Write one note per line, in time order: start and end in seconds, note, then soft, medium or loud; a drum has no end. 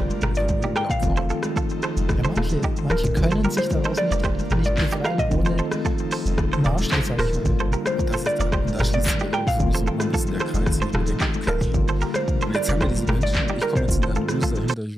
0.00 0.12 F1 loud
0.00 0.97 D3 medium
0.00 0.98 G3 medium
0.00 1.01 G3 medium
0.00 0.99 A#3 medium
0.00 1.01 D4 medium
0.00 1.00 F4 medium
0.00 1.01 F4 medium
0.00 1.01 A#4 medium
0.00 0.36 D5 loud
0.10 high conga medium
0.10 shaker medium
0.21 0.52 G1 medium
0.21 0.32 G4 medium
0.21 0.31 A#4 medium
0.21 cross-stick loud
0.21 mid tom loud
0.21 shaker medium
0.35 0.77 D5 loud
0.35 high conga medium
0.35 shaker medium
0.48 kick loud
0.48 low conga medium
0.48 shaker medium
0.62 0.72 D#4 medium
0.62 0.71 G4 medium
0.62 high conga medium
0.62 shaker medium
0.76 0.85 G4 medium
0.76 0.85 A#4 medium
0.76 0.90 G5 loud
0.76 cross-stick medium
0.76 shaker medium
0.90 2.97 F5 loud
0.90 kick medium
0.90 mid tom medium
0.90 shaker medium
1.00 1.33 F1 loud
1.00 3.12 D#3 medium
1.00 3.15 F3 medium
1.00 3.13 A3 medium
1.00 3.15 C4 medium
1.00 3.13 C4 medium
1.00 3.15 D#4 medium
1.00 3.15 A4 medium
1.00 kick loud
1.00 low conga medium
1.00 shaker medium
1.05 3.14 F4 medium
1.16 1.25 A4 medium
1.16 1.25 C5 medium
1.16 shaker medium
1.30 1.39 F4 medium
1.30 1.38 A4 medium
1.30 shaker medium
1.43 cross-stick medium
1.43 high conga medium
1.43 shaker loud
1.56 1.65 F4 medium
1.56 1.65 A4 medium
1.56 kick loud
1.56 shaker medium
1.69 shaker medium
1.82 1.92 A4 medium
1.82 1.92 C5 medium
1.82 cross-stick medium
1.82 shaker medium
1.97 2.26 F1 medium
1.97 high conga medium
1.97 shaker loud
2.09 kick loud
2.09 cross-stick medium
2.09 low conga medium
2.09 shaker medium
2.24 2.32 A4 medium
2.24 2.32 C5 medium
2.24 high conga medium
2.24 shaker medium
2.36 2.56 D#1 medium
2.36 2.46 F4 medium
2.36 2.45 A4 medium
2.36 cross-stick loud
2.36 mid tom medium
2.36 shaker medium
2.49 high conga medium
2.49 shaker medium
2.63 2.73 D#4 medium
2.63 2.72 G4 medium
2.63 kick loud
2.63 low conga medium
2.63 shaker medium
2.76 high conga medium
2.76 shaker medium
2.90 3.10 D1 loud
2.90 2.99 F4 medium
2.90 2.99 A4 medium
2.90 3.60 A#4 loud
2.90 cross-stick medium
2.90 shaker medium
3.04 kick medium
3.04 mid tom medium
3.04 shaker medium
3.15 3.47 G1 loud
3.15 5.26 D3 medium
3.15 5.27 G3 medium
3.15 5.29 G3 medium
3.15 5.28 A#3 medium
3.15 5.29 D4 medium
3.15 5.29 F4 medium
3.15 5.29 A#4 medium
3.15 kick loud
3.15 low conga medium
3.15 shaker medium
3.20 5.29 F4 medium
3.31 3.40 A4 medium
3.31 3.39 C5 medium
3.31 shaker medium
3.44 3.53 G4 medium
3.44 3.52 A#4 medium
3.44 shaker medium
3.57 3.99 C5 loud
3.57 cross-stick medium
3.57 high conga medium
3.57 shaker medium
3.71 kick loud
3.71 shaker medium
3.84 3.93 A4 medium
3.84 3.93 C5 medium
3.84 shaker medium
3.97 4.65 D5 loud
3.97 cross-stick medium
3.97 shaker medium
4.11 4.40 F1 loud
4.11 4.20 A#4 medium
4.11 4.19 D5 medium
4.11 high conga medium
4.11 shaker loud
4.24 4.33 G4 medium
4.24 4.33 C5 medium
4.24 kick loud
4.24 cross-stick medium
4.24 low conga medium
4.24 shaker medium
4.39 high conga medium
4.39 shaker medium
4.50 4.81 G1 medium
4.50 4.60 G4 medium
4.50 4.60 A#4 medium
4.50 cross-stick loud
4.50 mid tom loud
4.50 shaker medium
4.64 5.06 D5 medium
4.64 high conga medium
4.64 shaker medium
4.77 kick loud
4.77 clap medium
4.77 low conga medium
4.77 shaker medium
4.91 5.00 D#4 medium
4.91 5.00 G4 medium
4.91 high conga medium
4.91 shaker medium
5.04 5.14 G4 medium
5.04 5.13 A#4 medium
5.04 5.19 F5 loud
5.04 cross-stick medium
5.04 shaker medium
5.18 7.25 D#5 loud
5.18 kick medium
5.18 mid tom medium
5.18 shaker medium
5.29 5.61 F1 loud
5.29 7.40 D#3 medium
5.29 7.43 F3 medium
5.29 7.41 A3 medium
5.29 7.43 C4 medium
5.29 7.42 C4 medium
5.29 7.43 D#4 medium
5.29 7.43 A4 medium
5.29 kick loud
5.29 low conga medium
5.29 shaker medium
5.34 7.43 F4 medium
5.45 5.54 A4 medium
5.45 5.53 C5 medium
5.45 shaker medium
5.58 5.67 A4 medium
5.58 5.67 C5 medium
5.58 shaker medium
5.71 cross-stick medium
5.71 high conga medium
5.71 shaker medium
5.85 5.94 F4 medium
5.85 5.94 A4 medium
5.85 kick loud
5.85 shaker medium
5.98 shaker medium
6.11 6.21 A4 medium
6.11 6.20 C5 medium
6.11 open hi-hat medium
6.11 shaker medium
6.26 6.55 F1 medium
6.26 high conga medium
6.26 shaker loud
6.38 kick loud
6.38 cross-stick loud
6.38 low conga medium
6.38 shaker medium
6.53 6.61 A4 medium
6.53 6.60 C5 medium
6.53 high conga medium
6.53 shaker medium
6.64 6.85 D#1 medium
6.64 6.74 A#4 medium
6.64 6.74 D5 medium
6.64 mid tom loud
6.64 shaker medium
6.78 high conga medium
6.78 shaker medium
6.91 7.01 A4 medium
6.91 7.01 C5 medium
6.91 kick loud
6.91 clap medium
6.91 low conga medium
6.91 shaker medium
7.05 high conga medium
7.05 shaker medium
7.19 7.38 D1 medium
7.19 7.28 A4 medium
7.19 7.89 A#4 medium
7.19 7.27 C5 medium
7.19 cross-stick medium
7.19 open hi-hat medium
7.19 shaker medium
7.33 mid tom medium
7.33 shaker medium
7.43 7.75 G1 loud
7.43 9.55 D3 medium
7.43 9.55 G3 medium
7.43 9.58 G3 medium
7.43 7.53 A3 soft
7.43 9.58 D4 medium
7.43 9.58 F4 medium
7.43 9.58 A#4 medium
7.43 kick loud
7.43 low conga medium
7.43 shaker medium
7.48 9.57 F4 medium
7.53 9.60 A#3 medium
7.59 7.68 A4 medium
7.59 7.67 C5 medium
7.59 shaker medium
7.73 7.81 G4 medium
7.73 7.81 A#4 medium
7.73 shaker medium
7.86 8.27 C5 medium
7.86 cross-stick medium
7.86 high conga medium
7.86 shaker medium
7.99 kick loud
7.99 shaker medium
8.13 8.22 A4 medium
8.13 8.21 C5 medium
8.13 shaker medium
8.25 8.93 D5 loud
8.25 cross-stick medium
8.25 shaker medium
8.40 8.69 F1 loud
8.40 8.48 A#4 medium
8.40 8.48 D5 medium
8.40 high conga medium
8.40 shaker medium
8.52 8.62 G4 medium
8.52 8.61 C5 medium
8.52 kick loud
8.52 cross-stick loud
8.52 low conga medium
8.52 shaker medium
8.67 high conga medium
8.67 shaker medium
8.79 9.09 G1 medium
8.79 8.89 G4 medium
8.79 8.88 A#4 medium
8.79 cross-stick loud
8.79 mid tom medium
8.79 shaker medium
8.93 9.35 D5 loud
8.93 high conga medium
8.93 shaker medium
9.06 kick loud
9.06 clap medium
9.06 low conga medium
9.06 shaker medium
9.19 9.29 D#4 medium
9.19 9.28 G4 medium
9.19 high conga medium
9.19 shaker medium
9.33 9.42 G4 medium
9.33 9.42 A#4 medium
9.33 9.48 G5 loud
9.33 cross-stick medium
9.33 shaker medium
9.47 11.54 F5 loud
9.47 kick medium
9.47 mid tom medium
9.47 shaker medium
9.57 9.90 F1 loud
9.57 11.69 D#3 medium
9.57 11.72 F3 medium
9.57 11.70 A3 medium
9.57 11.72 C4 medium
9.57 11.70 C4 medium
9.57 11.72 D#4 medium
9.57 11.72 A4 medium
9.57 kick loud
9.57 low conga medium
9.57 shaker medium
9.62 11.71 F4 medium
9.74 9.82 A4 medium
9.74 9.82 C5 medium
9.74 shaker medium
9.87 9.96 F4 medium
9.87 9.95 A4 medium
9.87 shaker medium
10.00 cross-stick medium
10.00 high conga medium
10.00 shaker loud
10.14 10.23 F4 medium
10.14 10.22 A4 medium
10.14 kick loud
10.14 shaker medium
10.27 shaker medium
10.40 10.49 A4 medium
10.40 10.49 C5 medium
10.40 cross-stick medium
10.40 shaker medium
10.54 10.83 F1 medium
10.54 high conga medium
10.54 shaker medium
10.66 kick loud
10.66 cross-stick medium
10.66 low conga medium
10.66 shaker medium
10.81 10.90 A4 medium
10.81 10.89 C5 medium
10.81 high conga medium
10.81 shaker medium
10.93 11.13 D#1 medium
10.93 11.03 F4 medium
10.93 11.02 A4 medium
10.93 cross-stick loud
10.93 mid tom medium
10.93 shaker medium
11.07 high conga medium
11.07 shaker medium
11.20 11.30 D#4 medium
11.20 11.29 G4 medium
11.20 kick loud
11.20 clap medium
11.20 low conga medium
11.20 shaker medium
11.34 high conga medium
11.34 shaker medium
11.47 11.67 D1 medium
11.47 11.57 F4 medium
11.47 11.56 A4 medium
11.47 12.17 A#4 medium
11.47 cross-stick medium
11.47 shaker medium
11.61 kick medium
11.61 mid tom medium
11.61 shaker medium
11.72 12.04 G1 loud
11.72 13.83 D3 medium
11.72 13.84 G3 medium
11.72 13.86 G3 medium
11.72 13.85 A#3 medium
11.72 13.86 D4 medium
11.72 13.86 F4 medium
11.72 13.86 A#4 medium
11.72 kick loud
11.72 low conga medium
11.72 shaker medium
11.77 13.86 F4 medium
11.88 11.97 A4 medium
11.88 11.96 C5 medium
11.88 shaker medium
12.01 12.10 G4 medium
12.01 12.10 A#4 medium
12.01 shaker medium
12.14 12.56 C5 medium
12.14 cross-stick medium
12.14 high conga medium
12.14 shaker loud
12.28 kick loud
12.28 shaker medium
12.41 12.50 A4 medium
12.41 12.50 C5 medium
12.41 shaker medium
12.54 13.22 D5 medium
12.54 cross-stick medium
12.54 shaker medium
12.68 12.98 F1 loud
12.68 12.77 A#4 medium
12.68 12.76 D5 medium
12.68 high conga medium
12.68 shaker loud
12.81 12.91 G4 medium
12.81 12.90 C5 medium
12.81 kick loud
12.81 cross-stick loud
12.81 low conga medium
12.81 shaker medium
12.96 high conga medium
12.96 shaker medium
13.07 13.38 G1 medium
13.07 13.17 G4 medium
13.07 13.17 A#4 medium
13.07 cross-stick loud
13.07 mid tom loud
13.07 shaker medium
13.21 13.63 D5 medium
13.21 high conga medium
13.21 shaker medium
13.34 kick medium
13.34 clap medium
13.34 low conga medium
13.34 shaker medium
13.48 13.57 D#4 medium
13.48 13.57 G4 medium
13.48 high conga medium
13.48 shaker medium
13.62 13.71 G4 medium
13.62 13.70 A#4 medium
13.62 13.77 A#4 medium
13.62 cross-stick medium
13.62 shaker medium
13.75 14.74 C5 medium
13.75 kick medium
13.75 mid tom medium
13.75 shaker medium
13.86 14.18 F1 loud
13.86 14.74 D#3 medium
13.86 14.74 F3 medium
13.86 14.74 A3 medium
13.86 14.74 C4 medium
13.86 14.74 D#4 medium
13.86 14.74 A4 medium
13.86 kick loud
13.86 low conga medium
13.86 shaker medium
13.91 14.74 F4 medium
14.02 14.11 A4 medium
14.02 14.10 C5 medium
14.02 shaker medium
14.15 14.25 F4 medium
14.15 14.24 A4 medium
14.15 shaker medium
14.28 cross-stick medium
14.28 high conga medium
14.28 shaker medium
14.42 14.51 F4 medium
14.42 14.51 A4 medium
14.42 kick loud
14.42 shaker medium
14.55 shaker medium
14.68 14.74 A4 medium
14.68 14.74 C5 medium
14.68 open hi-hat medium
14.68 shaker medium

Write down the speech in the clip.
Ja, wir mögen die Opferrolle. Ja, manche, manche können sich daraus nicht, nicht befreien, ohne einen Arschtritt, sage ich mal. Und das ist da, und da schließt sich irgendwo für mich so immer ein bisschen der Kreis, weil ich mir denke, okay, und jetzt haben wir diese Menschen und ich komme jetzt in der Analyse dahinter, ich